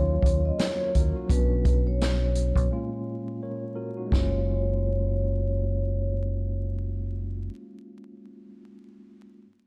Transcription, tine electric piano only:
Already playing: D#2 F#3 A#3 C#4 F4 A#4 C#5
0.58 F#4 A#4
0.81 A#4 C#5
0.95 F#4 A#4
1.16 D#4 F#4
1.28 F#3 B3 C#4 D4
2.70 A#2 G#3 A#3 C#4 F4
3.43 A#4 C#5
3.76 F#4 A#4
3.97 D#4 F#4
4.06 G#3
4.10 A#3
4.14 C#4
4.19 F4

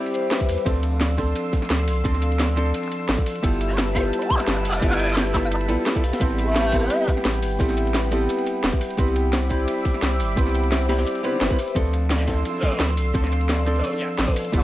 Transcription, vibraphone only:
Already playing: G4 C5 G5
0.14 C5
0.31 B4
0.49 E5
0.66 A4
0.83 F5
1.01 D5
1.18 A4
1.70 A4
2.05 A4
2.22 F5
2.40 D5
2.57 A4
3.09 A4
3.44 G4
3.61 E5
3.78 B4
3.96 G4
4.48 G4
4.82 G4
5.00 E5
5.17 B4
5.34 G4
5.86 A4
6.04 F5
6.21 G4
6.38 E5
6.56 B4
6.73 G4
7.25 G4
7.60 G4
7.77 E5
7.94 B4
8.12 G4
8.64 G4
8.98 G4
9.16 G5
9.33 C5
9.50 G4
10.02 G4
10.37 G4
10.55 G5
10.72 C5
10.89 G4
11.24 C5
11.41 B4
11.59 E5
11.76 A4
11.93 F5
12.11 D5
12.28 A4
12.80 A4
13.14 A4
13.32 F5
13.49 D5
13.67 A4
14.19 A4
14.53 G4

